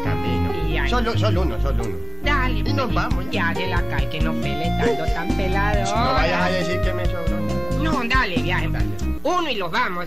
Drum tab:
HH |--------------|xxxxxxxxxxxxxx|xxxxxxxxxxxxxx|
SD |--------------|--------o-o---|------ooo-o-o-|
BD |--------------|o--ooo---o--o-|o--ooo---o--o-|